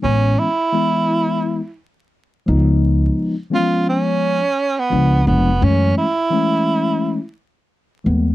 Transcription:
X:1
M:4/4
L:1/16
Q:"Swing 16ths" 1/4=86
K:C#m
V:1 name="Tenor saxophone"
C2 E8 z6 | z4 ^E2 C4- C B,3 B,2 | C2 E8 z6 |]
V:2 name="Tine electric piano" clef=bass
[E,G,B,C]2 z2 [E,G,B,E]4 z6 [^E,G,B,D]2- | [^E,G,B,D]2 z2 [=E,^E,G,B,C]4 z4 [E,G,B,=D]2 [E,G,B,D]2 | [E,G,A,C]2 z2 [E,G,A,C]4 z6 [E,G,A,B,]2 |]
V:3 name="Upright bass" clef=bass
A,,,2 z12 C,,2- | C,,2 z8 z2 C,,2 ^E,,,2 | F,,2 z12 D,,2 |]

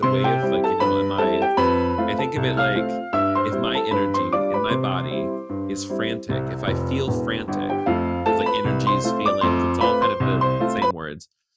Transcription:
X:1
M:2/4
L:1/16
Q:"Swing 16ths" 1/4=77
K:Flyd
V:1 name="Upright piano"
[cc'] [Gg]2 [Aa] [Bb]2 [Aa] [Gg] | [Bb]3 [Aa]2 [ff']3 | [ee'] [cc']2 [Aa] [Bb] [cc'] [dd'] [Bb] | [cc']8- |
[cc']6 z [Gg] | [Ff]2 [Aa] [Bb]2 [cc']2 [dd'] | [cc']2 [Bb] [cc']2 [cc']2 [Bb] |]
V:2 name="Upright piano"
C,2 [G,CE]2 G,,2 [G,CE]2 | F,,2 [A,CF]2 C,,2 [A,CF]2 | G,,2 [G,CE]2 G,,2 [G,DF]2 | C,2 [G,CE]2 G,,2 [G,CE]2 |
[C,,C,]2 [F,,,F,,]2 [E,,,E,,]2 [G,,,G,,]2 | [F,,A,]2 [A,CF]2 C,,2 [A,CF]2 | [F,,A,]2 [A,CF]2 C,,2 [A,CF]2 |]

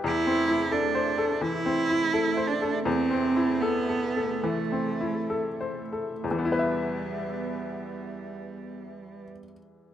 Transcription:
X:1
M:4/4
L:1/8
Q:1/4=73
K:Em
V:1 name="Analog synth pad"
[A,Ae]8- | [A,Ae]8 | [B,Be]8 |]
V:2 name="Upright piano"
(3E,, C E (3A c A (3E, C E (3A c A | (3E,, C E (3A A A (3E, C E (3A c A | [E,,E,B,EBe]8 |]
V:3 name="Cello"
E2 D2 E3 D | C2 B,2 A,3 z | G,8 |]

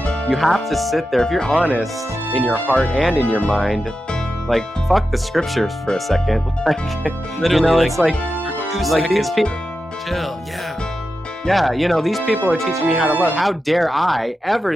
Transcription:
X:1
M:6/8
L:1/16
Q:3/8=90
K:Dm
V:1 name="Violin section"
d8 z4 | [K:Am] e4 e2 a4 f2 | e8- e2 z2 | z12 |
z12 | e4 e2 a3 f g2 | a3 c' b2 a4 z2 | z12 |
z12 | e4 e2 a4 f2 |]
V:2 name="Cavaquinho"
[DAdf]4 [DAdf]2 [DAdf]4 [Adf]2 | [K:Am] [EAce]4 [EAce]2 [EAce]4 [Ace]2 | [E^GBe]4 [EGBe]2 [EGBe]4 [GBe]2 | [EAce]4 [EAce]2 [EAce]4 [Ace]2 |
[DAdf]4 [DAdf]2 [DAdf]4 [Adf]2 | [EAce]4 [EAce]2 [EAce]4 [Ace]2 | [DAdf]4 [DAdf]2 [DAdf]4 [Adf]2 | [EAce]4 [EAce]2 [E^GBe]4 [GBe]2 |
[EAce]4 [EAce]2 [EAce]4 [Ace]2 | [EAce]4 [EAce]2 [EAce]4 [Ace]2 |]
V:3 name="Trumpet"
A,8 z4 | [K:Am] C4 C2 E4 D2 | B,8- B,2 z2 | z12 |
z12 | C4 C2 E3 D E2 | F3 A G2 F4 z2 | z12 |
z12 | C4 C2 E4 D2 |]
V:4 name="Upright bass" clef=bass
D,,6 D,,4 D,,2 | [K:Am] A,,,6 A,,,6 | E,,,6 E,,,6 | E,,,6 E,,,6 |
F,,,6 F,,,6 | E,,,6 E,,,6 | D,,6 D,,6 | E,,6 E,,6 |
A,,,6 A,,,6 | z12 |]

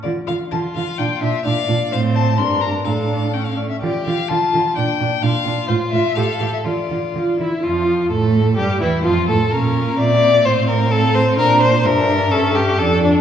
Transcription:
X:1
M:2/4
L:1/16
Q:1/4=128
K:Dm
V:1 name="Violin"
d2 f2 a2 f2 | g2 e2 f4 | f2 a2 c'2 b2 | f4 g f d e |
d2 f2 a4 | g4 f4 | c2 e2 f3 e | d6 z2 |
[K:F] F4 A4 | G2 E2 F2 A2 | f4 e4 | f4 f4 |
[K:Aphr] f4 e4 | e4 d4 |]
V:2 name="Violin"
z4 F4- | F4 d4 | c4 B4 | A6 z2 |
G4 F4 | D4 F4- | F4 A4 | F6 E2 |
[K:F] F4 A4 | G2 E2 F2 A2 | B4 d4 | c2 B2 A2 c2 |
[K:Aphr] B2 c2 B4 | A2 G2 A2 D2 |]
V:3 name="Viola"
F2 F2 F2 F2 | D2 D2 D2 D2 | C4 D4 | D4 ^C2 z2 |
F2 F2 F2 F2 | D2 D2 D2 D2 | F2 F2 G2 G2 | F2 F2 F2 E2 |
[K:F] F,4 A,4 | G,2 E,2 F,2 A,2 | _D4 C4 | C4 C4 |
[K:Aphr] D4 D4 | ^C4 D4 |]
V:4 name="Cello" clef=bass
D,2 D,2 D,2 D,2 | B,,2 B,,2 B,,2 B,,2 | A,,4 G,,4 | A,,6 z2 |
D,2 D,2 D,2 D,2 | B,,2 B,,2 B,,2 B,,2 | A,,2 A,,2 A,,2 A,,2 | D,2 D,2 D,2 D,2 |
[K:F] F,,4 A,,4 | G,,2 E,,2 F,,2 A,,2 | B,,4 B,,4 | A,,8 |
[K:Aphr] B,,4 G,,4 | G,,4 F,,4 |]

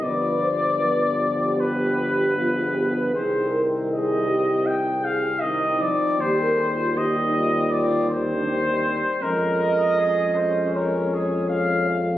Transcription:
X:1
M:4/4
L:1/16
Q:1/4=79
K:Cm
V:1 name="Flugelhorn"
d8 =B8 | c2 z2 e4 g2 f2 e2 d2 | c4 e4 d2 c6 | B4 A2 c2 B2 A2 f2 z2 |]
V:2 name="French horn section"
=B2 c2 B2 G6 F A G B | A2 B2 A2 G4 A2 E4 | G B A F G E F4- F D E2 z2 | e8 _d6 f2 |]
V:3 name="Trombone section"
=B,4 B,8 B,4 | C12 C4 | C4 C8 C4 | _D16 |]
V:4 name="Euphonium" clef=bass
F,4 F,8 F,4 | E,8- E,2 z2 E,2 F,2 | G,4 G,8 G,4 | A,16 |]
V:5 name="Tuba" clef=bass
G,,,16 | C,,12- C,,2 z2 | E,,16 | F,,16 |]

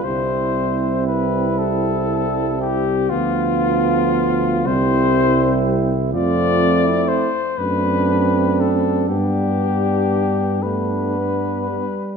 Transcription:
X:1
M:6/8
L:1/16
Q:3/8=39
K:C
V:1 name="Cornet"
c4 B2 A4 G2 | F6 c4 z2 | d4 c2 B4 A2 | G6 B6 |]
V:2 name="Flugelhorn"
E12 | F6 E6 | F3 E2 z D6 | D6 D4- D z |]
V:3 name="Euphonium"
C12 | B,6 C6 | C4 z2 C6 | B,6 B,4 z2 |]
V:4 name="Trombone" clef=bass
G,12 | F,6 G,6 | A,4 z2 A,6 | G,6 A,2 B,2 G,2 |]
V:5 name="Tuba" clef=bass
C,,12 | D,,6 C,,6 | F,,4 z2 ^F,,6 | G,,8- G,,2 z2 |]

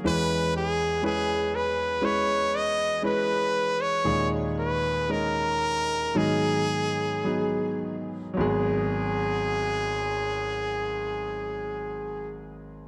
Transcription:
X:1
M:4/4
L:1/16
Q:1/4=56
K:G#m
V:1 name="Trumpet"
B2 G2 G2 B2 c2 d2 B3 c- | c z B2 A4 G6 z2 | G16 |]
V:2 name="Grand piano"
[G,CEB]4 [G,CEB]4 [G,CEB]4 [G,CEB]4 | [G,CDG]4 [G,CDA]4 [F,B,DG]4 [F,B,DG]4 | [F,B,G]16 |]
V:3 name="Grand piano" clef=bass
[E,,E,]16 | [D,,A,,]8 [G,,D,]8 | G,,,16 |]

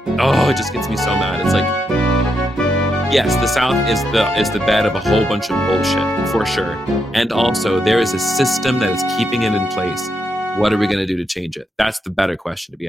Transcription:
X:1
M:4/4
L:1/16
Q:1/4=132
K:F#m
V:1 name="Bandoneon"
z2 [fa]3 [gb] [ac']2 [fa]3 [^eg] [cf]4 | [Bd]3 [GB] [Fc]2 [Bd]3 [df] [^eg]2 [df]3 [fa] | [^eg]3 [gb] [ea]3 [eg] [ce]3 [df] [eg]3 [ce] | [Ac]8 [FA]4 z4 |
F16- | F16 |]
V:2 name="Violin section"
z2 A3 B c2 A3 G F4 | D3 B, C2 D3 F G2 F3 A | G3 B A3 G ^E3 F G3 E | C8 A,4 z4 |
f16- | f16 |]
V:3 name="String section"
[A,CF]6 [A,CF]6 [A,CF]2 z2 | [B,DF]6 [B,DF]6 [B,DF]2 z2 | [B,C^E]6 [B,CE]6 [B,CE]2 z2 | [A,CF]6 [A,CF]6 [B,C^E]2 z2 |
[A,CF]16- | [A,CF]16 |]
V:4 name="Nylon-string guitar"
[C,F,A,CF]2 z4 [C,F,A,CF]2 z4 [C,F,A,CF]2 z2 | [B,,D,B,DF]2 z4 [B,,D,B,DF]2 z4 [B,,D,B,DF]2 z2 | [C,^E,G,B,^E]2 z4 [C,E,G,B,E]2 z4 [C,E,G,B,E]2 z2 | [C,F,A,CF]2 z4 [C,F,A,CF]2 z4 [C,^E,G,B,^E]2 z2 |
[F,,C,F,A,CF]16- | [F,,C,F,A,CF]16 |]
V:5 name="Double bass" clef=bass
F,,,6 C,,6 F,,,2 z2 | B,,,6 F,,,6 B,,,2 z2 | C,,6 G,,,6 C,,2 z2 | F,,,6 C,,6 C,,2 z2 |
F,,,2 z12 z2 | z16 |]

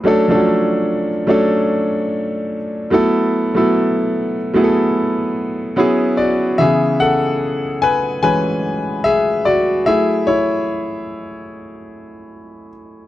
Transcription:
X:1
M:4/4
L:1/16
Q:"Swing 16ths" 1/4=73
K:Emix
V:1 name="Grand piano"
z16 | z12 z2 [Fd]2 | [Ge]2 [Af]4 [Bg]2 [Bg]4 [Ge]2 [Fd]2 | [Ge]2 [Ec]12 z2 |]
V:2 name="Grand piano"
[F,A,CDA] [=F,^F,A,CDA]4 z [F,A,CDA]6 z2 [F,A,B,EA]2 | z [F,A,B,EA]4 z [F,A,B,EGA]6 [F,B,CEG]3 z | [C,E,B,]8 [E,G,C]2 z6 | [F,A,E]16 |]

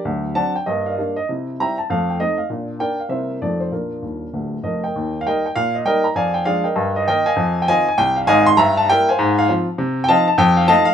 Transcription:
X:1
M:4/4
L:1/16
Q:"Swing" 1/4=198
K:Bb
V:1 name="Upright piano"
z4 [d^fa]2 g2 e2 [Bd=f]4 e2 | z4 [=egb]2 a2 f2 g2 _e2 f2 | z4 [Bdg]2 f2 [Bc=e]4 d2 c2 | [DFB]12 [Be]2 [Beg]2- |
[K:Eb] [Beg]3 f [Beg]2 g2 f2 e2 [Beg]2 b2 | [dfa]2 g2 [Adf]2 [Beg]4 e2 [Beg]2 [efa]2- | [efa]3 g [efa]2 a2 g2 f2 [efa]2 c'2 | [=egb]2 =a2 [Beg]2 [cf_a]4 f2 z4 |
[K:Fmix] z3 g [efa]2 a2 g2 f2 [efa]2 f2 |]
V:2 name="Upright piano" clef=bass
[D,,^F,]4 [F,CD]4 [G,,B,]4 [G,B,D]4 | [C,=E]4 [G,CE]4 [F,,A,]4 [A,C_E]4 | [B,,D]4 [B,D]4 [C,G,B,C=E]4 [F,,F,A,_E]4 | B,,4 [E,,,E,,]4 [D,,,D,,]4 [F,,,F,,]4 |
[K:Eb] E,,4 [G,B,E]4 B,,4 [G,B,E]4 | F,,4 [F,A,D]4 G,,4 [E,B,E]4 | F,,4 [E,CF]4 C,,4 [A,,,A,,]4 | G,,4 [G,B,=E]4 A,,4 [F,CF]4 |
[K:Fmix] C,4 [F,CE]4 F,,4 [F,A,E]4 |]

